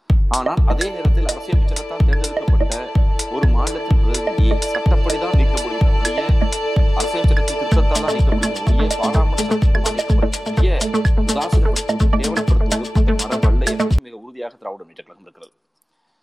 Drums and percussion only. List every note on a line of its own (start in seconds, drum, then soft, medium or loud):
0.10 kick loud
0.34 open hi-hat medium
0.46 low woodblock medium
0.57 kick loud
0.70 low woodblock medium
0.81 open hi-hat medium
0.81 claves medium
1.05 kick loud
1.29 open hi-hat medium
1.29 low woodblock medium
1.52 kick loud
1.76 open hi-hat medium
2.00 kick loud
2.13 claves medium
2.24 open hi-hat medium
2.37 low woodblock medium
2.48 kick loud
2.60 low woodblock medium
2.72 open hi-hat medium
2.95 kick loud
3.19 open hi-hat loud
3.43 kick loud
3.43 claves medium
3.67 open hi-hat medium
3.91 kick loud
4.14 open hi-hat loud
4.27 low woodblock medium
4.38 kick loud
4.51 low woodblock medium
4.62 open hi-hat medium
4.75 claves medium
4.86 kick loud
5.10 open hi-hat loud
5.10 low woodblock medium
5.33 kick loud
5.57 open hi-hat medium
5.81 kick loud
6.05 open hi-hat medium
6.05 claves medium
6.18 low woodblock medium
6.29 kick loud
6.41 low woodblock medium
6.53 open hi-hat medium
6.76 kick loud
7.00 open hi-hat loud
7.24 kick loud
7.37 claves medium
7.48 open hi-hat medium
7.72 kick loud
7.72 shekere soft
7.95 open hi-hat medium
7.95 shekere medium
8.08 low woodblock medium
8.08 shekere medium
8.19 kick loud
8.19 shekere soft
8.32 low woodblock medium
8.43 open hi-hat medium
8.43 claves medium
8.43 shekere medium
8.55 shekere medium
8.67 kick loud
8.67 shekere soft
8.91 open hi-hat medium
8.91 low woodblock medium
8.91 shekere medium
9.03 shekere medium
9.14 kick loud
9.14 shekere soft
9.38 open hi-hat medium
9.38 shekere medium
9.51 shekere medium
9.62 kick loud
9.62 shekere soft
9.75 claves medium
9.86 open hi-hat medium
9.86 shekere medium
9.98 low woodblock medium
9.98 shekere soft
10.10 kick loud
10.10 shekere soft
10.22 low woodblock medium
10.33 open hi-hat medium
10.33 shekere medium
10.46 shekere soft
10.57 kick loud
10.57 shekere soft
10.81 open hi-hat medium
10.81 shekere medium
10.95 shekere soft
11.05 kick loud
11.05 claves medium
11.05 shekere soft
11.29 open hi-hat medium
11.29 shekere medium
11.41 shekere soft
11.53 kick loud
11.53 shekere soft
11.76 open hi-hat medium
11.76 shekere medium
11.89 low woodblock medium
11.89 shekere soft
12.00 kick loud
12.00 shekere soft
12.13 low woodblock medium
12.24 open hi-hat medium
12.24 shekere medium
12.36 claves medium
12.36 shekere soft
12.48 kick loud
12.48 shekere soft
12.71 open hi-hat medium
12.71 low woodblock soft
12.71 shekere medium
12.84 shekere soft
12.95 kick loud
12.95 shekere soft
13.19 open hi-hat medium
13.19 shekere medium
13.32 shekere soft
13.43 kick loud
13.43 shekere soft
13.67 open hi-hat medium
13.67 claves medium
13.67 shekere medium
13.80 low woodblock medium
13.80 shekere soft
13.91 kick loud
13.91 shekere soft